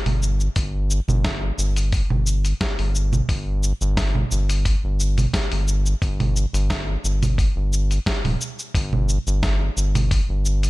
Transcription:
0.06 G1, open hi-hat, low conga
0.23 cabasa
0.40 cabasa
0.56 G1, kick, open hi-hat, cabasa
0.91 cabasa
1.08 G1, low conga, cabasa
1.24 kick, snare, open hi-hat, cabasa
1.58 G1, cabasa
1.76 open hi-hat, cabasa
1.92 kick, open hi-hat, cabasa
2.10 G1, low conga
2.27 cabasa
2.45 open hi-hat, cabasa
2.61 kick, snare, open hi-hat, cabasa
2.79 G1, open hi-hat
2.95 cabasa
3.13 low conga, cabasa
3.29 G1, kick, open hi-hat, cabasa
3.63 cabasa
3.81 G1, cabasa
3.97 kick, snare, open hi-hat, cabasa
4.15 low conga
4.32 G1, cabasa
4.50 open hi-hat, cabasa
4.65 kick, open hi-hat, cabasa
4.84 G1
5.00 cabasa
5.18 open hi-hat, low conga, cabasa
5.34 kick, snare, open hi-hat, cabasa
5.52 G1, open hi-hat
5.68 cabasa
5.86 cabasa
6.02 G1, kick, open hi-hat, cabasa
6.20 open hi-hat, low conga
6.36 cabasa
6.54 G1, open hi-hat, cabasa
6.70 kick, snare, open hi-hat, cabasa
7.04 G1, cabasa
7.23 open hi-hat, low conga, cabasa
7.38 kick, open hi-hat, cabasa
7.56 G1
7.73 cabasa
7.91 open hi-hat, cabasa
8.06 kick, snare, open hi-hat, cabasa
8.24 D1, open hi-hat, low conga
8.41 cabasa
8.59 cabasa
8.74 G1, kick, open hi-hat, cabasa
8.93 low conga
9.09 cabasa
9.27 G1, cabasa
9.43 kick, snare, open hi-hat, cabasa
9.77 G1, cabasa
9.95 open hi-hat, low conga, cabasa
10.11 kick, open hi-hat, cabasa
10.29 G1
10.46 cabasa
10.63 open hi-hat, cabasa

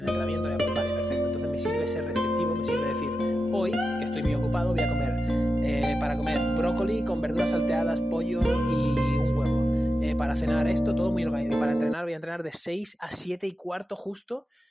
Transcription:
0.06 F1 F2 A3 F4 C5 D#5
0.60 D5
0.67 C5
0.76 D5
1.10 C4 F4 D5
1.65 A#4
2.15 A3 F4 C5
2.68 C5
3.19 A3 F4 C5
3.73 G5
4.23 A#1 A#2 A#3 D4 C5
4.43 F5
4.78 F5
5.28 A#3 D4 C5
5.83 G5
6.26 G5
6.32 A#3 D4 C5 F5
7.36 A#3 D4 C5 D5
8.41 C2 C3 A#3 D#4 C5
8.45 C5
8.97 C5
9.45 A#3 D#4 C5
10.47 A#3 D#4 D5
11.50 A#3 D#4 A4 C5

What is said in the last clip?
el entrenamiento, no poder... vale, perfecto. Entonces me sirve ser restrictivo, me sirve decir, hoy, que estoy muy ocupado, voy a comer, eh, para comer brócoli con verduras salteadas, pollo y un huevo. Eh, para cenar esto, todo muy organizado. Y para entrenar, voy a entrenar de 6 a 7 y cuarto justo